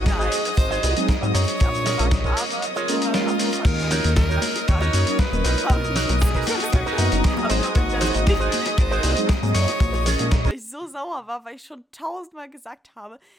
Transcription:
Already playing: G#1 D#5 D#6
0.06 G#4, kick, snare, closed hi-hat, cabasa
0.19 F#4 G#4 C5 D#5, cabasa
0.32 open hi-hat, cabasa
0.45 closed hi-hat, cabasa
0.57 G#1 C5, muted clean electric guitar stroke, kick, closed hi-hat, cabasa
0.70 F#4 G#4 C5 D#5, cabasa
0.83 C2, open hi-hat, cabasa
0.96 F#3 G#3 C4 D#4 G#4, closed hi-hat, cabasa
1.09 kick, snare, closed hi-hat, cabasa
1.22 G#2 F#3 G#3 C4 D#4 G#4, muted clean electric guitar stroke, cabasa
1.34 F#2 C#5, muted clean electric guitar stroke, open hi-hat, cabasa
1.48 closed hi-hat, cabasa
1.60 A#1, kick, closed hi-hat, cabasa
1.73 muted clean electric guitar stroke, cabasa
1.85 F4 G#4 A#4 C#5, snare, open hi-hat, cabasa
1.99 A#1 G#3 A#3 C#4 F4 A#4, closed hi-hat, cabasa
2.11 kick, snare, closed hi-hat, cabasa
2.24 F4 G#4 A#4 C#5, kick, cabasa
2.37 open hi-hat, cabasa
2.50 open hi-hat, cabasa
2.62 muted clean electric guitar stroke, closed hi-hat, cabasa
2.76 F4 G#4 A#4 C#5, cabasa
2.88 G#3 A#3 C#4 F4 A#4, open hi-hat, cabasa
3.02 closed hi-hat, cabasa
3.14 F4, snare, closed hi-hat, cabasa
3.27 muted clean electric guitar stroke, cabasa
3.39 G#3 A#3 C#4 F4 A#4, muted clean electric guitar stroke, open hi-hat, cabasa
3.53 closed hi-hat, cabasa
3.65 D#2 A#4 D#5 D#6, kick, closed hi-hat, crash, high conga, cabasa
3.78 muted clean electric guitar stroke, cabasa
3.90 D#4 F#4 A#4 C#5, open hi-hat, high bongo, low conga, cabasa
4.04 D#2, closed hi-hat, high conga, cabasa
4.16 A#4, kick, snare, closed hi-hat, high bongo, cabasa
4.29 D#4 F#4 A#4 C#5, cabasa
4.41 open hi-hat, high conga, cabasa
4.56 closed hi-hat, high bongo, cabasa
4.67 D#2 C#5, muted clean electric guitar stroke, kick, closed hi-hat, cabasa
4.81 D#4 F#4 A#4 C#5, high bongo, cabasa
4.93 F#2, open hi-hat, high conga, cabasa
5.06 F#3 A#3 C#4 D#4 A#4, closed hi-hat, cabasa
5.19 B4, kick, snare, closed hi-hat, high bongo, cabasa
5.32 D#1 F#3 A#3 C#4 D#4 A#4, muted clean electric guitar stroke, high conga, cabasa
5.44 B1 D#4 F#4 A#4 B4, open hi-hat, high bongo, cabasa
5.58 closed hi-hat, cabasa
5.70 B1 A#4, kick, closed hi-hat, high conga, cabasa
5.84 muted clean electric guitar stroke, high bongo, cabasa
5.95 D#4 F#4 A#4 C#5, open hi-hat, low conga, cabasa
6.09 B1 F#3 A#3 B3 D#4 A#4, closed hi-hat, high bongo, high conga, cabasa
6.21 G#4, kick, snare, closed hi-hat, cabasa
6.34 D#4 F#4 A#4 B4, kick, cabasa
6.47 F#4, open hi-hat, high bongo, high conga, cabasa
6.60 closed hi-hat, cabasa
6.72 B1, muted clean electric guitar stroke, kick, closed hi-hat, high bongo, cabasa
6.86 D#4 F#4 A#4 B4, cabasa
6.98 F#2 F#3 B3 D#4 A#5, open hi-hat, high conga, cabasa
7.12 F#1, closed hi-hat, high bongo, cabasa
7.24 G#4, kick, snare, closed hi-hat, cabasa
7.37 muted clean electric guitar stroke, high bongo, high conga, cabasa
7.49 G#1 F#3 G#3 C4 D#4 F#4 G#4 C5, open hi-hat, cabasa
7.63 closed hi-hat, cabasa
7.75 G#1 F#4, kick, closed hi-hat, high bongo, high conga, cabasa
7.88 muted clean electric guitar stroke, cabasa
8.00 D#4 F#4 G#4 C5, open hi-hat, high bongo, low conga, cabasa
8.14 G#1, closed hi-hat, high conga, cabasa
8.27 G#4, kick, snare, closed hi-hat, cabasa
8.40 D#4 F#4 G#4 C5, high bongo, cabasa
8.52 open hi-hat, high conga, cabasa
8.66 closed hi-hat, high bongo, cabasa
8.78 G#1 C5, muted clean electric guitar stroke, kick, closed hi-hat, cabasa
8.91 D#4 F#4 G#4 C5, cabasa
9.03 C2, open hi-hat, high bongo, high conga, cabasa
9.16 F#3 G#3 C4 D#4 G#4, closed hi-hat, cabasa
9.29 kick, snare, closed hi-hat, high bongo, cabasa
9.42 G#2 F#3 G#3 C4 D#4 G#4, muted clean electric guitar stroke, high conga, cabasa
9.54 F#2 C#5, muted clean electric guitar stroke, open hi-hat, cabasa
9.68 closed hi-hat, high bongo, cabasa
9.80 A#1, kick, closed hi-hat, high conga, cabasa
9.94 muted clean electric guitar stroke, high bongo, cabasa
10.06 C#4 F4 G#4 A#4, open hi-hat, low conga, cabasa
10.19 A#1 G#3 A#3 C#4 F4 A#4, closed hi-hat, high conga, cabasa
10.31 kick, snare, closed hi-hat, high bongo, cabasa
10.45 C#4 F4 G#4 A#4, kick, cabasa

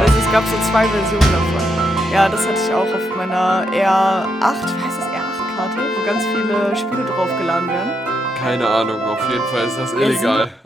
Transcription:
Already playing: E3
0.06 A1 A2 C3 E3 A3 C4 E4 A4 E6, kick, ride, tambourine
0.27 C6
0.45 ride, tambourine
0.83 A3 C4 E4 A4 C6, ride
1.02 E5, tambourine
1.21 E2 A2 E3 A3 C4 E4 A4 E6, kick, snare, ride, tambourine
1.40 C6
1.58 E5, ride, tambourine
1.78 E6
1.97 A3 C4 E4 A4 C6, ride
2.16 E5, tambourine
2.35 F3 A3 C4 F4 A4 C5 F6
2.54 A5
2.72 C4 F4 A4 B4 F5
2.92 F6
3.10 A3 C4 F4 A4 C6
3.30 F5
3.48 F3 A3 C4 F4 G4 A4 F6
3.67 C6
3.86 A3 C4 F4 A4 F5
4.05 F6
4.25 C4 F4 A4 C6
4.44 F5
4.63 F3 A3 C4 F4 A4 F6
4.82 C6
5.01 C4 F4 A4 F5
5.20 F6
5.39 A3 C4 F4 A4 C6
5.58 F5
5.76 F3 A3 C4 F4 A4 C5 F6
5.97 C6
6.14 A3 C4 F4 A4 F5
6.35 F6
6.53 C4 F4 A4 C6
6.72 F5
6.91 C3 E3 G3 C4 E4 G4 A4 C5 E6
7.11 C6
7.29 G3 C4 E4 C5 E5
7.48 E6
7.67 G3 C4 E4 B4 G5
7.87 E5
8.06 C3 E3 G3 C4 E4 G4 C5 E6
8.25 C6
8.43 G3 C4 E4 C5 E5
8.63 E6
8.81 G3 C4 E4 C5 E5 C6
9.01 E5
9.18 C3 E3 G3 C4 E4 D5 E6
9.22 C5
9.39 C6
9.58 G3 C4 E4 C5 E5
9.77 E6
9.95 G3 C4 E4 C5 C6
10.16 E5
10.33 C3 E3 G3 C4 E4 C5 E6

